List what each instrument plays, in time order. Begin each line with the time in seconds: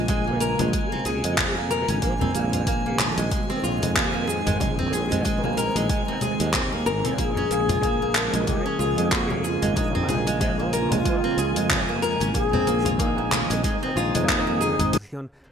Already playing: fretless electric bass A#1, analog synth pad C#3 G#3 A#3 F4, synth texture G#5
0.08 nylon-string guitar G#3, kick, open hi-hat, shaker
0.27 nylon-string guitar A#3
0.40 nylon-string guitar A#4, open hi-hat, shaker
0.59 fretless electric bass A#1, nylon-string guitar G#3, open hi-hat, low conga, shaker
0.73 nylon-string guitar G#3, kick, open hi-hat, shaker
0.92 nylon-string guitar C4
1.05 fretless electric bass C#2, nylon-string guitar G#4, open hi-hat, shaker
1.24 fretless electric bass F2, nylon-string guitar G#3, open hi-hat, shaker
1.38 nylon-string guitar C4, kick, clap, open hi-hat, low conga, shaker
1.57 nylon-string guitar A#3
1.70 nylon-string guitar A#4, shaker
1.88 fretless electric bass G#1, nylon-string guitar C#4, open hi-hat, shaker
2.02 fretless electric bass A#1, analog synth pad D#3 C4, nylon-string guitar A#3, kick, open hi-hat, shaker
2.21 nylon-string guitar C4, low conga, udu
2.34 fretless electric bass A#1, nylon-string guitar A#3, open hi-hat, shaker
2.53 nylon-string guitar F4, open hi-hat, udu, shaker
2.67 nylon-string guitar A#3, kick, open hi-hat, shaker
2.86 nylon-string guitar A#3
2.99 nylon-string guitar F3, clap, open hi-hat, low conga, shaker
3.18 fretless electric bass A#1, nylon-string guitar G#3, open hi-hat, shaker
3.31 nylon-string guitar G#3, kick, open hi-hat, shaker
3.50 nylon-string guitar C4
3.64 fretless electric bass A#1, nylon-string guitar F4, shaker
3.82 fretless electric bass F2, nylon-string guitar G#3, open hi-hat, low conga, shaker
3.96 nylon-string guitar A#3, kick, clap, open hi-hat, shaker
4.14 nylon-string guitar A#3
4.27 nylon-string guitar G#4, shaker
4.46 fretless electric bass G#1, nylon-string guitar G#3, open hi-hat, udu, shaker
4.60 fretless electric bass A#1, nylon-string guitar G#3, kick, open hi-hat, low conga, shaker
4.79 nylon-string guitar C4, udu
4.92 fretless electric bass A#1, nylon-string guitar G#4, open hi-hat, shaker
5.11 nylon-string guitar G#3, open hi-hat, udu, shaker
5.25 nylon-string guitar G#3, kick, open hi-hat, shaker
5.44 nylon-string guitar A#3, low conga
5.57 nylon-string guitar A#4, open hi-hat, shaker
5.75 fretless electric bass A#1, nylon-string guitar G#3, open hi-hat, shaker
5.89 nylon-string guitar G#3, kick, open hi-hat, shaker
6.08 nylon-string guitar C4
6.21 nylon-string guitar G#4, open hi-hat, low conga, shaker
6.40 fretless electric bass D#2, nylon-string guitar G#3, open hi-hat, shaker
6.53 nylon-string guitar C4, kick, clap, open hi-hat, shaker
6.72 nylon-string guitar A#3
6.86 fretless electric bass G#1, nylon-string guitar A#4, shaker
7.05 nylon-string guitar C4, open hi-hat, low conga, shaker
7.18 fretless electric bass A#1, analog synth pad C#3 F3 A#3, nylon-string guitar A#3, bansuri G#4, kick, open hi-hat, shaker
7.36 nylon-string guitar C#4, udu
7.51 fretless electric bass A#1, nylon-string guitar A#3, open hi-hat, shaker
7.69 nylon-string guitar F4, open hi-hat, udu, low conga, shaker
7.83 nylon-string guitar A#3, kick, open hi-hat, shaker
8.02 nylon-string guitar A#3
8.15 nylon-string guitar F3, bansuri A#4, clap, open hi-hat, shaker
8.33 fretless electric bass A#1, nylon-string guitar G#3, open hi-hat, shaker
8.47 nylon-string guitar G#3, bansuri G4, kick, open hi-hat, low conga, shaker
8.61 bansuri G#4
8.66 nylon-string guitar C#4
8.79 fretless electric bass C#2, nylon-string guitar F4, shaker
8.98 fretless electric bass F2, nylon-string guitar G#3, open hi-hat, shaker
9.11 nylon-string guitar A#3, bansuri F#4, kick, clap, open hi-hat, shaker
9.30 nylon-string guitar A#3, low conga
9.44 bansuri F4, nylon-string guitar G#4, shaker
9.62 fretless electric bass G#1, nylon-string guitar G#3, open hi-hat, udu, shaker
9.75 fretless electric bass A#1, nylon-string guitar G#3, bansuri D#4, kick, open hi-hat, shaker
9.95 nylon-string guitar C4, udu
10.08 fretless electric bass A#1, nylon-string guitar G#4, open hi-hat, low conga, shaker
10.27 nylon-string guitar G#3, open hi-hat, shaker
10.41 nylon-string guitar G#3, kick, open hi-hat, shaker
10.59 nylon-string guitar A#3
10.73 bansuri F4, nylon-string guitar A#4, open hi-hat, shaker
10.91 fretless electric bass A#1, nylon-string guitar G#3, open hi-hat, low conga, shaker
11.05 nylon-string guitar G#3, kick, open hi-hat, shaker
11.24 nylon-string guitar C4
11.37 fretless electric bass C#2, nylon-string guitar G#4, open hi-hat, shaker
11.56 fretless electric bass F2, nylon-string guitar G#3, open hi-hat, shaker
11.70 nylon-string guitar C4, kick, clap, open hi-hat, low conga, shaker
11.89 nylon-string guitar A#3
12.02 nylon-string guitar A#4, shaker
12.20 fretless electric bass G#1, nylon-string guitar C#4, open hi-hat, shaker
12.34 fretless electric bass A#1, analog synth pad D#3 G#3 C4, nylon-string guitar A#3, bansuri G#4, kick, open hi-hat, shaker
12.53 nylon-string guitar C4, udu, low conga
12.67 fretless electric bass A#1, nylon-string guitar A#3, open hi-hat, shaker
12.85 nylon-string guitar F4, open hi-hat, udu, shaker
12.99 nylon-string guitar A#3, bansuri D#4, kick, open hi-hat, shaker
13.18 nylon-string guitar A#3
13.32 nylon-string guitar F3, bansuri D#4, clap, open hi-hat, low conga, shaker
13.50 fretless electric bass A#1, nylon-string guitar G#3, open hi-hat, shaker
13.64 nylon-string guitar G#3, kick, open hi-hat, shaker
13.83 nylon-string guitar C4
13.96 fretless electric bass A#1, nylon-string guitar F4, shaker
14.15 fretless electric bass F2, nylon-string guitar G#3, open hi-hat, low conga, shaker
14.28 nylon-string guitar A#3, kick, clap, open hi-hat, shaker
14.47 nylon-string guitar A#3
14.61 nylon-string guitar G#4, shaker
14.79 fretless electric bass G#1, nylon-string guitar G#3, open hi-hat, udu, shaker
14.93 fretless electric bass A#1, nylon-string guitar G#3, open hi-hat, low conga, shaker